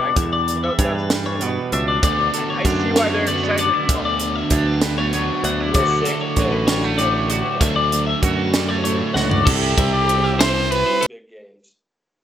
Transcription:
Already playing: clean electric guitar E2 B2 E3 G3 B3 D4 D5
0.16 picked electric bass E2, clean electric guitar E2 E5, kick, closed hi-hat
0.33 clean electric guitar D5
0.48 closed hi-hat
0.64 clean electric guitar E5
0.79 picked electric bass G2, clean electric guitar E3 D4 C#5, kick, closed hi-hat
0.95 clean electric guitar B4
1.10 clean electric guitar G3, snare, closed hi-hat
1.26 clean electric guitar C#5
1.41 clean electric guitar B2 B3 B4, closed hi-hat
1.72 picked electric bass C#2, clean electric guitar D4 E5, closed hi-hat
1.88 clean electric guitar D5
2.03 picked electric bass D2, clean electric guitar D2 D5, overdriven electric guitar D3 F#3 B3 D4, kick, closed hi-hat
2.33 overdriven electric guitar F#3 B3 D4, clean electric guitar A4, closed hi-hat
2.50 clean electric guitar C#5
2.65 picked electric bass F#2, overdriven electric guitar D3 F#3 B3 D4, clean electric guitar D3 D4, kick, closed hi-hat
2.81 clean electric guitar B4
2.96 overdriven electric guitar D3 F#3 B3 D4, clean electric guitar A3 C#5, snare, closed hi-hat
3.27 clean electric guitar D2 A3 D5, overdriven electric guitar D3 F#3 B3 D4, closed hi-hat
3.43 clean electric guitar B3 C#5
3.58 clean electric guitar D4 D5, closed hi-hat
3.73 clean electric guitar E4
3.89 clean electric guitar D2 E5, picked electric bass D2, overdriven electric guitar D3 F#3 B3 D4, kick, closed hi-hat
4.05 clean electric guitar D5
4.20 overdriven electric guitar F#3 B3 D4, closed hi-hat
4.36 clean electric guitar E5
4.50 picked electric bass D2, clean electric guitar D3 D4 C#5, overdriven electric guitar D3 F#3 B3 D4, kick, closed hi-hat
4.67 clean electric guitar B4
4.81 overdriven electric guitar D3 F#3 B3 D4, clean electric guitar G3, snare, closed hi-hat
4.98 clean electric guitar A3 C#5
5.13 clean electric guitar D2 B3 C#5, overdriven electric guitar D3 F#3 B3 D4, closed hi-hat
5.44 picked electric bass D2, clean electric guitar D4 F#5, closed hi-hat
5.60 clean electric guitar E4 D5
5.74 picked electric bass D2, clean electric guitar D2 D3 A3 D5, overdriven electric guitar D3 F#3 A3, kick, closed hi-hat
5.78 overdriven electric guitar D4, clean electric guitar F#4
6.05 overdriven electric guitar F#3 A3 D4, clean electric guitar A4, closed hi-hat
6.21 clean electric guitar C#5
6.36 picked electric bass A1, overdriven electric guitar D3 F#3 A3 D4, clean electric guitar D3 F#4, kick, closed hi-hat
6.52 clean electric guitar B4
6.67 overdriven electric guitar D3 F#3 A3 D4, clean electric guitar G3 C#5, snare, closed hi-hat
6.84 clean electric guitar A3
6.98 clean electric guitar A2 D5, overdriven electric guitar D3 F#3 A3, closed hi-hat
7.02 overdriven electric guitar D4
7.14 clean electric guitar C#5
7.30 clean electric guitar F#4 D5, closed hi-hat
7.61 picked electric bass D2, clean electric guitar D2 E5, overdriven electric guitar D3 F#3 A3 D4, kick, closed hi-hat
7.76 clean electric guitar D5
7.92 overdriven electric guitar F#3 A3 D4, closed hi-hat
8.07 clean electric guitar E5
8.22 picked electric bass F#2, overdriven electric guitar D3 F#3 A3, clean electric guitar F#4 C#5, kick, closed hi-hat
8.26 overdriven electric guitar D4
8.37 clean electric guitar B4
8.54 overdriven electric guitar D3 F#3 A3 D4, clean electric guitar G3, snare, closed hi-hat
8.69 clean electric guitar A3 C#5
8.84 clean electric guitar A2 C#5, overdriven electric guitar D3 F#3 A3 D4, closed hi-hat
9.14 picked electric bass C#2, clean electric guitar F#4 F#5, snare
9.30 clean electric guitar D5, floor tom
9.45 picked electric bass C2, overdriven electric guitar C3 G3 C4, trumpet G4, clean electric guitar A4, kick, crash
9.50 overdriven electric guitar E4
9.78 picked electric bass C2, clean electric guitar E5, kick, ride
9.93 clean electric guitar D5
10.09 ride
10.24 clean electric guitar E5
10.39 overdriven electric guitar C3 G3 C4 E4, clean electric guitar C5, trumpet C5, snare, ride
10.71 clean electric guitar B4, trumpet B4, ride
10.86 clean electric guitar C5
11.01 clean electric guitar A4, ride

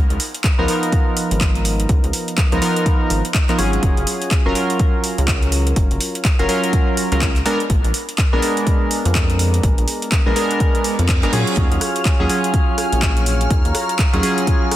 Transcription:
0.10 analog synth bass C#2, closed hi-hat
0.20 open hi-hat
0.34 closed hi-hat
0.44 kick, clap, closed hi-hat
0.58 analog synth bass C#2, synth keys F3 B3 D#4 A#4
0.68 synth keys F3 B3 D#4 A#4, open hi-hat
0.83 closed hi-hat
0.92 kick, closed hi-hat
1.17 open hi-hat
1.31 analog synth bass G#1, closed hi-hat
1.41 kick, clap, closed hi-hat
1.55 closed hi-hat
1.65 open hi-hat
1.80 closed hi-hat
1.89 analog synth bass C#2, kick, closed hi-hat
2.04 analog synth bass C#2, closed hi-hat
2.13 open hi-hat
2.28 closed hi-hat
2.38 kick, clap, closed hi-hat
2.52 analog synth bass C#2, synth keys F3 B3 D#4 A#4, closed hi-hat
2.61 synth keys F3 B3 D#4 A#4, open hi-hat
2.76 closed hi-hat
2.86 kick, closed hi-hat
3.10 analog synth bass G#1, open hi-hat
3.25 closed hi-hat
3.34 kick, clap, closed hi-hat
3.49 synth keys F3 B3 D#4 A#4, clap, closed hi-hat
3.58 analog synth bass G#1, synth keys F#3 C#4 F4 G#4, open hi-hat
3.73 closed hi-hat
3.83 analog synth bass F#1, kick, closed hi-hat
3.97 analog synth bass F#1, closed hi-hat
4.07 open hi-hat
4.22 closed hi-hat
4.31 kick, clap, closed hi-hat
4.46 analog synth bass F#1, synth keys F#3 C#4 F4 A#4
4.55 synth keys F#3 C#4 F4 A#4, open hi-hat
4.70 closed hi-hat
4.79 kick, closed hi-hat
5.04 open hi-hat
5.18 analog synth bass C#2, closed hi-hat
5.28 kick, clap, closed hi-hat
5.42 closed hi-hat
5.52 open hi-hat
5.67 closed hi-hat
5.76 analog synth bass F#1, kick, closed hi-hat
5.91 analog synth bass F#1, closed hi-hat
6.01 open hi-hat
6.15 closed hi-hat
6.25 kick, clap, closed hi-hat
6.39 analog synth bass F#1, synth keys F#3 C#4 F4 A#4, closed hi-hat
6.48 synth keys F#3 C#4 F4 A#4, open hi-hat
6.64 closed hi-hat
6.73 kick, closed hi-hat
6.97 open hi-hat
7.12 analog synth bass C#2, synth keys F#3 C#4 F4 A#4, closed hi-hat
7.21 kick, clap, closed hi-hat
7.36 clap, closed hi-hat
7.45 synth keys G#3 B3 D4 A#4, open hi-hat
7.60 closed hi-hat
7.70 analog synth bass A#1, kick, closed hi-hat
7.84 analog synth bass A#1, closed hi-hat
7.94 open hi-hat
8.09 closed hi-hat
8.18 kick, clap, closed hi-hat
8.33 analog synth bass A#1, synth keys G#3 B3 D4 A#4
8.42 synth keys G#3 B3 D4 A#4, open hi-hat
8.57 closed hi-hat
8.67 kick, closed hi-hat
8.91 open hi-hat
9.05 analog synth bass F2, closed hi-hat
9.15 kick, clap, closed hi-hat
9.30 closed hi-hat
9.39 open hi-hat
9.54 closed hi-hat
9.63 analog synth bass A#1, kick, closed hi-hat
9.78 analog synth bass A#1, closed hi-hat
9.88 open hi-hat
10.02 closed hi-hat
10.12 kick, clap, closed hi-hat
10.26 analog synth bass A#1, synth keys G#3 B3 D4 A#4
10.36 synth keys G#3 B3 D4 A#4, open hi-hat
10.51 closed hi-hat
10.60 kick, closed hi-hat, reverse cymbal
10.75 closed hi-hat
10.84 open hi-hat
10.99 analog synth bass F2, closed hi-hat
11.09 kick, clap, closed hi-hat
11.23 analog synth bass G#1, synth keys G#3 B3 D4 A#4, clap, closed hi-hat
11.32 analog synth bass A#2, synth keys F#3 C#4 F4 G#4, open hi-hat
11.47 closed hi-hat
11.57 analog synth bass D#2, analog synth pad C#5 F5 G#5, string machine F6, kick, closed hi-hat
11.72 analog synth bass D#2, closed hi-hat
11.81 cross-stick, open hi-hat
11.96 closed hi-hat
12.05 kick, clap, closed hi-hat
12.20 analog synth bass D#2, synth keys F#3 C#4 F4 G#4
12.29 synth keys F#3 C#4 F4 G#4, open hi-hat
12.44 closed hi-hat
12.54 kick, closed hi-hat
12.78 cross-stick, open hi-hat
12.93 analog synth bass A#1, closed hi-hat
13.02 kick, clap, closed hi-hat
13.17 closed hi-hat
13.26 open hi-hat
13.41 closed hi-hat
13.50 analog synth bass D#2, analog synth pad A#5, kick, closed hi-hat
13.65 analog synth bass D#2, closed hi-hat
13.75 cross-stick, open hi-hat
13.89 closed hi-hat
13.99 kick, clap, closed hi-hat
14.13 analog synth bass D#2, synth keys F#3 C#4 F4 G#4, closed hi-hat
14.23 synth keys F#3 C#4 F4 G#4, open hi-hat
14.38 closed hi-hat
14.47 kick, closed hi-hat
14.71 cross-stick, open hi-hat

